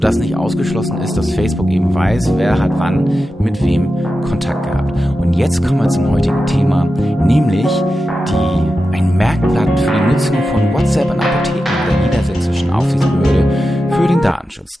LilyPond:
<<
  \new Staff \with { instrumentName = "Analog synth pad" } { \time 4/4 \key ees \dorian \tempo 4 = 67 << { f''2.~ f''8 f''8~ | f''1~ | f''1~ | f''2. r4 | } \\ { ges2.~ ges8 c''8~ | c''1 | ges2.~ ges8 c''8~ | c''2. r4 | } >> }
  \new Staff \with { instrumentName = "Flugelhorn" } { \time 4/4 \key ees \dorian r1 | r1 | r1 | r2. r8 aes'16 bes'16 | }
  \new Staff \with { instrumentName = "Clean electric guitar" } { \time 4/4 \key ees \dorian r1 | r1 | r8 <f' ges' des''>16 r8 <f' ges' des''>16 r4 r16 <f' ges' des''>8. <des' f' c''>8~ | <des' f' c''>16 r16 <des' f' c''>16 r8 <des' f' c''>16 r4 r16 <des' f' c''>8. r8 | }
  \new Staff \with { instrumentName = "Tine electric piano" } { \time 4/4 \key ees \dorian <ees ges bes des' f'>2~ <ees ges bes des' f'>8 <ees ges bes des' ges'>8 r4 | <des f aes c' f'>2~ <des f aes c' f'>8 <des f aes c' aes'>8 r4 | <ees ges bes des' f''>2~ <ees ges bes des' f''>8 <ees ges bes des' ges'>8 r4 | <des f aes f' c''>2~ <des f aes f' c''>8 <des f aes c' aes'>8 r4 | }
  \new Staff \with { instrumentName = "Fingered electric bass" } { \clef bass \time 4/4 \key ees \dorian ees,16 r4 ees,16 ees,16 ges,8 bes,,16 r16 des,16 r16 des16 r16 aes,16 | des,16 r4 des,16 des,16 f,8 des16 r16 aes,,16 r16 des16 r16 aes,16 | ees,16 r4 ees,16 ees,16 ges,8 bes,,16 r16 des,16 r16 des16 r16 aes,16 | des,16 r4 des,16 des,16 f,8 des16 r16 des,16 r4 | }
  \new DrumStaff \with { instrumentName = "Drums" } \drummode { \time 4/4 hh16 hh16 hh16 hh16 <hc hh>16 hh16 hh16 hh16 hh16 hh16 hh16 hh16 <hc hh>16 hh16 hh16 hh16 | hh16 hh16 <hc hh>16 hh16 <hc hh>16 hh16 hh16 hh16 hh16 hh16 hh16 hh16 <hc hh>16 hh16 hh16 hh16 | hh16 hh16 hh16 hh16 <hc hh>16 hh16 hh16 hh16 hh16 hh16 hh16 hh16 <hc hh>16 hh16 hh16 hh16 | hh16 hh16 <hc hh>16 hh16 <hc hh>16 hh16 hh16 hh16 hh16 hh16 hh16 hh16 r4 | }
>>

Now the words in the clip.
dass nicht ausgeschlossen ist, dass Facebook eben weiß, wer hat wann mit wem Kontakt gehabt. Und jetzt kommen wir zum heutigen Thema, nämlich die ein Merkblatt für die Nutzung von WhatsApp in Apotheken der niedersächsischen Aufsichtsbehörde für den Datenschutz.